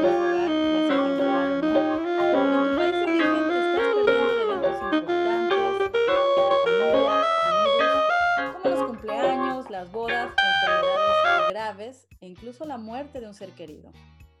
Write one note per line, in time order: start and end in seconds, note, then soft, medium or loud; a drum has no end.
0.03 0.30 F4 medium
0.03 0.49 F4 medium
0.03 0.30 G4 loud
0.03 0.30 C#5 medium
0.47 0.91 D#4 loud
0.47 muted clean electric guitar stroke soft
0.75 muted clean electric guitar stroke soft
0.89 1.19 C#4 medium
0.89 1.10 F4 medium
0.89 1.04 G4 medium
0.89 1.03 C#5 loud
1.04 muted clean electric guitar stroke soft
1.18 1.60 C#4 medium
1.18 1.45 F4 medium
1.18 1.46 G4 medium
1.18 1.46 C#5 medium
1.47 muted clean electric guitar stroke soft
1.62 1.99 D#4 medium
1.62 muted clean electric guitar stroke soft
1.75 1.92 F4 medium
1.75 1.92 G4 medium
1.75 1.92 C#5 medium
1.98 2.06 E4 medium
2.04 2.36 F4 medium
2.04 muted clean electric guitar stroke soft
2.18 2.32 F4 soft
2.18 2.32 G4 medium
2.18 2.32 D#5 medium
2.32 2.43 C4 medium
2.32 2.79 C#4 medium
2.32 2.44 G4 medium
2.32 2.45 B4 medium
2.43 2.60 C#4 medium
2.43 2.60 G#4 medium
2.43 2.60 C5 medium
2.76 2.91 F4 medium
2.76 muted clean electric guitar stroke soft
2.92 3.05 F4 medium
3.05 3.23 E4 medium
3.05 muted clean electric guitar stroke soft
3.19 3.36 C#4 medium
3.19 3.51 D#4 medium
3.19 3.33 G#4 medium
3.19 3.32 C5 medium
3.33 muted clean electric guitar stroke soft
3.48 3.80 F4 medium
3.48 muted clean electric guitar stroke soft
3.78 3.90 C#4 medium
3.78 3.91 G#4 medium
3.78 3.95 A#4 medium
3.78 3.91 C5 medium
3.93 4.06 G#4 medium
3.93 muted clean electric guitar stroke soft
4.07 4.23 C#4 medium
4.07 4.23 G#4 loud
4.07 4.60 A#4 loud
4.07 4.24 C5 loud
4.36 muted clean electric guitar stroke soft
4.49 4.62 C#4 medium
4.49 4.62 G#4 medium
4.49 4.62 C#5 medium
4.63 4.90 F4 medium
4.63 4.90 G4 medium
4.63 4.90 C#5 loud
4.92 4.99 D#4 medium
5.07 5.48 F4 medium
5.07 muted clean electric guitar stroke soft
5.35 muted clean electric guitar stroke soft
5.50 5.66 F4 medium
5.50 5.77 G4 medium
5.50 5.65 G4 loud
5.50 5.64 C#5 loud
5.66 muted clean electric guitar stroke soft
5.79 5.86 G4 medium
5.79 muted clean electric guitar stroke soft
5.94 6.10 A#4 medium
5.94 muted clean electric guitar stroke soft
6.07 6.28 F4 medium
6.07 6.23 G4 medium
6.07 6.50 C#5 medium
6.07 6.22 C#5 medium
6.23 muted clean electric guitar stroke medium
6.37 6.53 F4 medium
6.37 6.53 G4 medium
6.37 6.54 C#5 medium
6.50 6.64 C#5 medium
6.66 6.95 A#4 loud
6.66 muted clean electric guitar stroke medium
6.80 6.93 F4 soft
6.80 6.93 G4 medium
6.80 6.93 D#5 medium
6.93 7.20 C#4 medium
6.93 7.20 G#4 medium
6.93 7.21 C5 medium
6.93 7.09 C#5 medium
7.08 7.24 D#5 loud
7.22 7.53 E5 medium
7.38 muted clean electric guitar stroke soft
7.52 7.67 D#5 medium
7.65 7.82 C#5 medium
7.65 muted clean electric guitar stroke soft
7.79 7.96 C#4 medium
7.79 7.93 G#4 medium
7.79 7.92 C5 loud
7.79 8.12 D#5 loud
7.93 muted clean electric guitar stroke soft
8.08 8.38 F5 medium
8.08 muted clean electric guitar stroke soft
8.37 8.50 C#4 medium
8.37 8.50 G#4 medium
8.37 8.50 C5 medium
8.51 muted clean electric guitar stroke soft
8.65 8.82 C#4 loud
8.65 8.82 G#4 medium
8.65 8.82 C5 medium
8.94 muted clean electric guitar stroke soft
9.08 9.22 C#4 medium
9.08 9.22 G#4 medium
9.08 9.22 C#5 medium
9.23 9.50 F4 medium
9.23 9.50 G4 medium
9.23 9.50 C#5 loud
9.66 muted clean electric guitar stroke soft
9.94 muted clean electric guitar stroke medium
10.08 10.25 F4 medium
10.08 10.24 G4 medium
10.08 10.23 C#5 medium
10.24 muted clean electric guitar stroke medium
10.38 10.69 G5 loud
10.38 muted clean electric guitar stroke soft
10.66 10.80 F4 medium
10.66 10.80 G4 medium
10.66 10.80 C#5 medium
10.66 10.82 D#5 loud
10.81 10.98 C#5 medium
10.81 muted clean electric guitar stroke medium
10.95 11.27 D#5 loud
10.95 muted clean electric guitar stroke soft
11.10 muted clean electric guitar stroke medium
11.24 11.40 F4 medium
11.24 11.39 G4 medium
11.24 11.38 C#5 loud
11.24 11.41 F5 loud
11.39 11.50 D#5 loud
11.39 muted clean electric guitar stroke soft